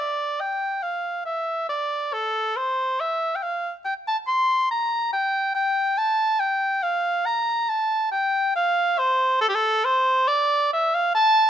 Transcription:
0.00 0.42 D5 medium
0.40 0.84 G5 medium
0.83 1.25 F5 medium
1.25 1.68 E5 medium
1.69 2.14 D5 medium
2.13 2.58 A4 medium
2.57 3.02 C5 medium
3.00 3.37 E5 medium
3.36 3.44 G5 soft
3.43 3.72 F5 medium
3.85 3.94 G5 medium
4.08 4.17 A5 medium
4.27 4.69 C6 medium
4.71 5.12 A#5 medium
5.13 5.54 G5 medium
5.55 5.99 G5 medium
5.98 6.41 A5 medium
6.40 6.84 G5 medium
6.83 7.27 F5 medium
7.26 7.70 A#5 medium
7.69 8.11 A5 medium
8.11 8.54 G5 medium
8.56 9.00 F5 medium
8.99 9.40 C5 medium
9.41 9.50 A4 loud
9.49 9.56 G4 medium
9.55 9.86 A4 loud
9.84 10.29 C5 medium
10.28 10.71 D5 loud
10.73 10.96 E5 medium
10.95 11.14 F5 medium
11.15 11.49 A5 loud

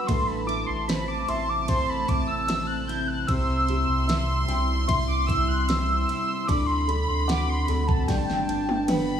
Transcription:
0.00 0.17 D4 medium
0.00 0.17 F#4 medium
0.00 0.10 D5 medium
0.07 0.65 A1 loud
0.07 3.28 A2 medium
0.07 6.45 C3 medium
0.07 3.24 A3 medium
0.07 3.26 A3 medium
0.07 6.45 C4 loud
0.07 3.32 B4 medium
0.07 3.28 A5 loud
0.07 0.29 C6 loud
0.07 kick loud
0.07 ride medium
0.27 0.46 B5 loud
0.47 2.04 E4 medium
0.47 1.28 E4 medium
0.47 0.66 D6 loud
0.47 ride medium
0.67 1.25 A1 loud
0.67 0.86 C6 medium
0.88 1.68 C4 medium
0.88 1.67 C5 medium
0.88 1.09 B5 medium
0.88 snare loud
0.88 ride medium
1.08 1.30 D6 medium
1.28 2.05 A1 loud
1.28 2.08 E4 medium
1.28 2.84 E5 medium
1.28 1.51 C6 medium
1.28 ride medium
1.49 1.68 D6 loud
1.68 2.48 C4 medium
1.68 3.25 C5 medium
1.68 1.91 C6 loud
1.68 kick medium
1.68 ride medium
1.89 2.10 B5 loud
2.08 3.25 A1 medium
2.08 2.88 E4 medium
2.08 2.29 D6 medium
2.08 kick medium
2.08 ride medium
2.27 2.47 E6 loud
2.47 4.08 C4 medium
2.47 3.26 A5 medium
2.47 2.68 E6 loud
2.47 snare loud
2.47 ride medium
2.67 2.89 F#6 medium
2.87 3.69 E4 medium
2.87 3.09 G6 loud
2.87 ride medium
3.08 3.29 F#6 loud
3.27 3.84 C2 loud
3.27 6.48 C3 loud
3.27 6.45 G3 medium
3.27 6.45 C4 medium
3.27 6.45 E4 loud
3.27 6.48 C6 loud
3.27 4.87 E6 loud
3.27 kick loud
3.27 ride medium
3.68 4.47 E4 medium
3.68 5.25 G4 medium
3.68 ride medium
3.88 4.44 C2 loud
4.08 4.86 E5 medium
4.08 snare loud
4.08 ride medium
4.48 4.85 C2 loud
4.48 5.27 E4 medium
4.48 6.04 G5 medium
4.48 ride medium
4.87 6.05 C2 loud
4.87 5.69 C4 medium
4.87 6.44 E5 medium
4.87 4.97 C6 loud
4.87 kick loud
4.87 ride medium
5.07 5.28 D6 loud
5.27 6.08 E4 medium
5.27 5.50 E6 loud
5.27 kick medium
5.27 ride medium
5.48 5.69 F#6 loud
5.68 6.57 C4 medium
5.68 6.49 E6 loud
5.68 snare loud
5.68 ride medium
6.09 6.57 E4 medium
6.09 ride medium
6.47 7.05 D2 loud
6.47 9.19 D3 medium
6.47 8.07 D3 medium
6.47 8.07 A3 medium
6.47 8.07 C4 medium
6.47 8.05 D4 medium
6.47 8.07 F#4 loud
6.47 8.17 A4 medium
6.47 8.04 B5 loud
6.47 6.68 D6 loud
6.47 kick loud
6.47 ride medium
6.66 6.90 C6 loud
6.88 7.69 D4 medium
6.88 7.67 A4 medium
6.88 7.09 B5 loud
6.88 ride medium
7.08 7.65 D2 loud
7.08 7.27 C6 medium
7.28 8.17 C4 medium
7.28 8.06 F#5 medium
7.28 7.51 D6 loud
7.28 snare loud
7.28 ride medium
7.49 7.70 C6 medium
7.68 8.06 D2 loud
7.68 8.49 D4 medium
7.68 8.07 A4 medium
7.68 7.89 B5 medium
7.68 ride medium
7.88 8.09 A5 medium
7.88 kick loud
8.08 8.46 G1 loud
8.08 9.19 G2 medium
8.08 9.19 G3 medium
8.08 9.19 D4 medium
8.08 9.19 A4 medium
8.08 9.19 B4 loud
8.08 9.19 G5 loud
8.08 8.88 A5 medium
8.08 kick medium
8.08 snare medium
8.08 ride medium
8.30 snare medium
8.48 9.19 G1 medium
8.48 9.19 D4 medium
8.48 ride medium
8.69 high tom medium
8.88 9.19 B3 medium
8.88 9.19 B4 medium
8.88 9.19 B5 loud
8.88 mid tom loud
8.88 ride medium

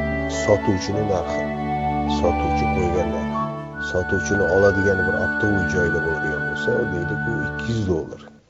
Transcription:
0.00 0.89 D2 soft
0.00 0.92 C#4 soft
0.00 0.30 G4 soft
0.00 0.31 G4 soft
0.00 0.29 E5 medium
0.30 0.93 A4 soft
0.30 0.93 B4 soft
0.30 0.61 E5 medium
0.62 0.69 A5 medium
0.92 3.46 D2 soft
0.92 1.54 D2 soft
0.92 1.57 D4 soft
0.92 2.22 F#4 soft
0.92 1.56 A4 soft
0.92 1.00 D5 medium
1.25 1.57 E5 soft
1.57 2.94 D4 soft
1.57 2.23 A4 soft
1.57 2.09 F#5 medium
2.07 2.26 A5 medium
2.24 2.97 G4 soft
2.24 2.97 B4 soft
2.24 2.96 G5 medium
2.96 3.50 E4 soft
2.96 3.50 A4 soft
2.96 3.05 G5 soft
3.34 3.43 C#6 soft
3.73 7.65 D2 soft
3.73 7.66 D2 soft
3.73 7.65 D4 soft
3.73 7.65 F#4 soft
3.73 7.65 A4 soft
3.73 7.65 F#6 soft

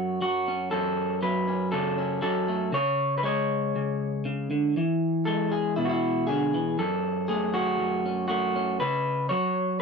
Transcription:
0.00 0.71 F#2 medium
0.00 0.20 F#3 medium
0.00 0.48 C#4 soft
0.00 0.21 F#4 medium
0.21 0.69 F#3 soft
0.21 0.71 F#4 medium
0.48 1.25 C#4 soft
0.71 2.72 F#2 medium
0.71 1.22 A4 medium
1.22 2.21 F#3 medium
1.22 1.71 B4 medium
1.48 1.97 C#4 soft
1.72 2.23 C#3 medium
1.72 2.21 A4 medium
1.98 4.77 C#4 soft
2.22 2.70 F#3 medium
2.22 2.73 A4 medium
2.48 2.73 A3 soft
2.72 3.74 C#3 medium
2.72 3.17 C#5 loud
3.18 3.24 B4 medium
3.23 4.73 G#3 medium
3.23 4.78 C#5 medium
3.76 4.24 C#3 medium
4.25 4.50 C#3 medium
4.51 4.76 D3 medium
4.77 6.29 E3 medium
5.25 6.54 G#3 medium
5.25 5.52 A4 medium
5.52 5.76 G#4 medium
5.76 6.76 B2 medium
5.76 5.88 E4 medium
5.85 6.43 F#4 medium
5.89 6.27 E4 medium
6.27 6.54 D3 medium
6.27 6.78 G#4 medium
6.54 6.80 E3 medium
6.79 7.78 F#2 medium
6.79 7.53 A4 medium
7.28 8.28 A3 medium
7.28 8.05 G#4 medium
7.54 8.27 F#4 medium
7.79 8.81 F#2 medium
8.06 8.55 C#4 soft
8.28 8.77 A3 medium
8.28 8.80 F#4 medium
8.56 8.83 C#4 soft
8.80 9.32 C#3 medium
8.80 9.29 B4 medium
9.29 9.79 F#3 medium
9.29 9.79 C#5 medium

